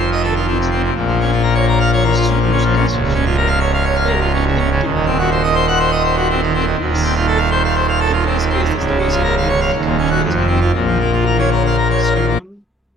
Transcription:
Already playing: F1 F2
0.12 D#5
0.24 A4
0.36 F4
0.47 C4
0.58 C3
0.71 C4
0.83 C3
0.95 A#1 A#2
1.07 F3
1.20 C#4
1.32 F4
1.43 A#4
1.55 C#5
1.68 A#4
1.80 F5
1.93 C#5
2.04 A#4
2.16 F4
2.28 C#4
2.40 F3
2.51 C#4
2.63 F3
2.75 C#4
2.89 C#1 C#2
3.02 C#3
3.14 C#4
3.25 F4
3.37 A#4
3.47 F5
3.59 C#5
3.73 F5
3.85 C#5
3.96 F5
4.08 A#4
4.20 F4
4.33 C#4
4.46 C#3
4.58 C#4
4.71 C#3
4.82 D#1 D#2
4.94 D#3
5.06 C4
5.18 F#4
5.31 C5
5.43 D#5
5.55 C5
5.67 F#5
5.80 C5
5.91 D#5
6.04 C5
6.16 F#4
6.30 C4
6.42 D#3
6.54 C4
6.66 D#3
6.78 D#1 D#2
6.91 D#3
7.03 C4
7.15 F4
7.27 A4
7.38 F5
7.51 C5
7.65 F5
7.75 C5
7.88 F5
8.00 A4
8.13 F4
8.26 C4
8.37 D#3
8.49 C4
8.62 D#3
8.74 C#1 C#2
8.86 C#3
8.98 C#4
9.10 F4
9.23 A#4
9.37 F5
9.49 C#5
9.60 F5
9.74 D#1 D#2
9.85 A#2
9.98 C#4
10.10 F#4
10.23 F1 F2
10.35 C3
10.47 C4
10.60 F4
10.74 A#1 A#2
10.87 F3
11.00 A#3
11.13 F4
11.26 A#4
11.39 C#5
11.52 A#4
11.66 F5
11.77 A#4
11.91 C#5
12.03 A#4
12.15 F4
12.28 A#3

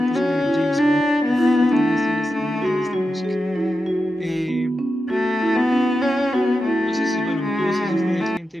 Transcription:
Already playing: B3
0.14 C#4 F#4
0.45 E4
0.77 D4
1.07 D4
1.25 B3
1.38 E4
1.69 A3 D4
2.31 A3 C#4
2.62 G#3 F#4
2.93 F#3 F#4
3.25 G#4
3.56 E4
3.86 F#4
4.48 B3
4.79 C#4
5.10 A3 F#4
5.41 E4
5.56 B3
5.73 C#4
6.02 C#4
6.33 B3 F#4
6.64 A3 E4
6.96 C#4
7.27 C#4
7.42 G#3
7.59 F#4
7.89 F#3 E4
8.20 A3

